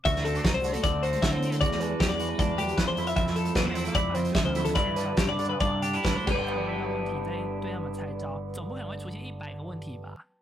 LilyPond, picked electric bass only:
\new Staff \with { instrumentName = "Picked electric bass" } { \clef bass \time 4/4 \key g \major \tempo 4 = 146 d,4 c,4 d,4 d4 | e,4 e,4 e,4 e,16 r16 f,8 | f,4 e,4 f,4 d,4 | g,4 g,4 g,4 g,16 r16 g,,8~ |
g,,1~ | g,,1 | }